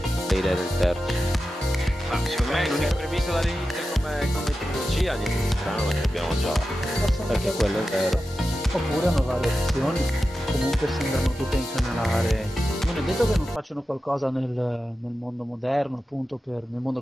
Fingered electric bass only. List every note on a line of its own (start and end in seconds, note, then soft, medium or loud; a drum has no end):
0.05 0.15 A#1 medium
0.44 0.54 D#2 medium
0.70 1.04 F1 medium
1.09 1.19 A#1 medium
1.22 1.36 F1 medium
1.35 1.45 F2 loud
1.61 1.81 C2 loud
1.87 2.07 F1 loud
2.13 2.23 A#1 medium
2.53 2.62 D#2 medium
2.78 3.13 F1 medium
3.31 3.41 F1 medium
3.44 3.54 F2 medium
3.57 3.67 C2 medium
3.96 4.16 G1 medium
4.22 4.32 C2 medium
4.61 4.71 F1 medium
4.87 5.21 G1 medium
5.26 5.36 A#1 medium
5.39 5.53 G1 medium
5.52 5.62 G2 medium
5.78 5.98 D2 loud
6.05 6.24 G1 loud
6.31 6.41 C2 medium
6.70 6.80 F1 medium
6.96 7.30 G1 medium
7.36 7.45 A#1 medium
7.48 muted fingered electric bass stroke soft
7.61 7.71 G2 loud
8.13 8.33 F1 loud
8.39 8.49 A#1 medium
8.79 8.89 D#2 medium
9.05 9.39 F1 medium
9.44 9.54 A#1 medium
9.57 9.71 F1 loud
9.70 9.80 F2 medium
9.96 10.16 C2 loud
10.23 10.42 F1 loud
10.48 10.58 A#1 medium
10.88 10.97 D#2 medium
11.14 11.48 F1 medium
12.05 12.25 F2 medium
12.31 12.51 G1 loud
12.57 12.67 C2 medium
12.96 13.06 F1 medium
13.22 13.56 G1 medium